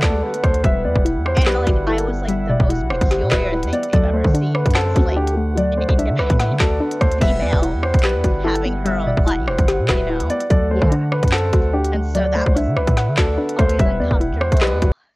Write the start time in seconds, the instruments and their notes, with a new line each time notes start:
Already playing: accordion D3 A3 F#5
0.02 808-style bass D2, grand piano A4, soft synth lead D5, kick, snare, clap, closed hi-hat
0.23 soft synth lead B4
0.34 closed hi-hat
0.43 808-style bass D2, soft synth lead A4, grand piano C5, kick, cross-stick, closed hi-hat
0.54 closed hi-hat
0.63 808-style bass E1, accordion G3 E4, synth pluck G3, soft synth lead B4, grand piano E5, kick, closed hi-hat
0.85 808-style bass E2, synth pluck B3, grand piano D5
0.96 808-style bass E1, kick
1.05 synth pluck E4, closed hi-hat
1.16 808-style bass E2
1.25 grand piano C5, cross-stick
1.37 808-style bass B1, kick, closed hi-hat
1.42 closed hi-hat
1.46 synth pluck G4, grand piano B4, soft synth lead D5, snare, clap, closed hi-hat
1.52 closed hi-hat
1.57 808-style bass E2
1.67 808-style bass G1, synth pluck F#4, kick, closed hi-hat
1.87 synth pluck E4, grand piano A4
1.98 closed hi-hat
2.08 synth pluck B3
2.28 synth pluck G3, grand piano E5, soft synth lead E5, closed hi-hat
2.49 synth pluck B2, grand piano D5
2.60 808-style bass E1, kick
2.69 synth pluck E4, soft synth lead F#5, closed hi-hat
2.81 808-style bass B1
2.90 808-style bass E1, grand piano C5, cross-stick
3.01 808-style bass G1, kick, closed hi-hat
3.11 synth pluck G4, snare, closed hi-hat
3.22 808-style bass B2
3.31 808-style bass D1, synth pluck F#4, grand piano B4, soft synth lead E5, kick, snare, clap, closed hi-hat
3.52 synth pluck E4
3.63 808-style bass E2, closed hi-hat
3.73 synth pluck B3, grand piano D5, closed hi-hat
3.83 closed hi-hat
3.92 808-style bass D2, accordion D3 A3, synth pluck F#3, soft synth lead A4, grand piano D5, kick, closed hi-hat
4.13 synth pluck A3, grand piano C5
4.24 808-style bass D3, kick
4.34 synth pluck D4, closed hi-hat
4.55 grand piano B4, cross-stick
4.66 808-style bass F#2, kick, closed hi-hat
4.70 closed hi-hat
4.75 grand piano A4, soft synth lead C5, synth pluck F#5, snare, clap, closed hi-hat
4.81 closed hi-hat
4.96 808-style bass D2, synth pluck F#4, kick, closed hi-hat
5.16 synth pluck D4, grand piano G4
5.27 closed hi-hat
5.37 synth pluck A3
5.57 synth pluck F#3, grand piano D5, soft synth lead D5, closed hi-hat
5.77 synth pluck A3, grand piano C5
5.89 808-style bass C2, kick
5.98 synth pluck D4, soft synth lead E5, closed hi-hat
6.09 808-style bass D3
6.19 808-style bass C2, grand piano B4, cross-stick
6.30 808-style bass A2, kick, closed hi-hat
6.40 synth pluck F#5, snare, closed hi-hat
6.50 808-style bass D3
6.60 808-style bass D2, synth pluck F#4, grand piano A4, soft synth lead D5, kick, snare, clap, closed hi-hat
6.80 synth pluck D4, soft synth lead B4
6.91 closed hi-hat
7.01 808-style bass D2, synth pluck A3, soft synth lead A4, grand piano C5, kick, cross-stick, closed hi-hat
7.12 closed hi-hat
7.21 808-style bass E1, accordion G3 E4 F#5, synth pluck G3, soft synth lead B4, grand piano E5, kick, closed hi-hat, crash
7.42 808-style bass E2, synth pluck B3, grand piano D5
7.53 808-style bass E1, kick
7.62 synth pluck E4, closed hi-hat
7.74 808-style bass E2
7.83 grand piano C5, cross-stick
7.94 808-style bass B1, kick, closed hi-hat
7.99 closed hi-hat
8.04 synth pluck G4, grand piano B4, soft synth lead D5, snare, clap, closed hi-hat
8.09 closed hi-hat
8.15 808-style bass E2
8.24 808-style bass G1, synth pluck F#4, kick, closed hi-hat
8.45 synth pluck E4, grand piano A4
8.56 closed hi-hat
8.66 synth pluck B3
8.86 synth pluck G3, grand piano E5, soft synth lead E5, closed hi-hat
9.07 synth pluck B2, grand piano D5
9.17 808-style bass E1, kick
9.27 synth pluck E4, soft synth lead F#5, closed hi-hat
9.38 808-style bass B1
9.48 808-style bass E1, grand piano C5, cross-stick
9.59 808-style bass G1, kick, closed hi-hat
9.68 synth pluck G4, snare, closed hi-hat
9.79 808-style bass B2
9.89 808-style bass D1, synth pluck F#4, grand piano B4, soft synth lead E5, kick, snare, clap, closed hi-hat
10.10 synth pluck E4
10.20 808-style bass E2, closed hi-hat
10.30 synth pluck B3, grand piano D5, closed hi-hat
10.41 closed hi-hat
10.50 808-style bass D2, accordion D3 A3, synth pluck F#3, soft synth lead A4, grand piano D5, kick, closed hi-hat
10.71 synth pluck A3, grand piano C5
10.82 808-style bass D3, kick
10.92 synth pluck D4, closed hi-hat
11.12 grand piano B4, cross-stick
11.23 808-style bass F#2, kick, closed hi-hat
11.28 closed hi-hat
11.32 grand piano A4, soft synth lead C5, synth pluck F#5, snare, clap, closed hi-hat
11.38 closed hi-hat
11.53 808-style bass D2, synth pluck F#4, kick, closed hi-hat
11.73 synth pluck D4, grand piano G4
11.85 closed hi-hat
11.94 synth pluck A3
12.15 synth pluck F#3, grand piano D5, soft synth lead D5, closed hi-hat
12.35 synth pluck A3, grand piano C5
12.46 808-style bass C2, kick
12.56 synth pluck D4, soft synth lead E5, closed hi-hat
12.67 808-style bass D3
12.76 808-style bass C2, grand piano B4, cross-stick
12.87 808-style bass A2, kick, closed hi-hat
12.97 synth pluck F#5, snare, closed hi-hat
13.08 808-style bass D3
13.17 808-style bass D2, synth pluck F#4, grand piano A4, soft synth lead D5, kick, snare, clap, closed hi-hat
13.38 synth pluck D4, soft synth lead B4
13.49 closed hi-hat
13.58 808-style bass D2, synth pluck A3, soft synth lead A4, grand piano C5, kick, cross-stick, closed hi-hat
13.69 closed hi-hat
13.78 808-style bass E1, accordion G3 E4, synth pluck G3, soft synth lead B4, grand piano E5, kick, closed hi-hat
13.99 808-style bass E2, synth pluck B3, grand piano D5
14.11 808-style bass E1, kick
14.20 synth pluck E4, closed hi-hat
14.31 808-style bass E2
14.40 grand piano C5, cross-stick
14.52 808-style bass B1, kick, closed hi-hat
14.57 closed hi-hat
14.61 synth pluck G4, grand piano B4, soft synth lead D5, snare, clap, closed hi-hat
14.67 closed hi-hat
14.72 808-style bass E2
14.82 808-style bass G1, synth pluck F#4, kick, closed hi-hat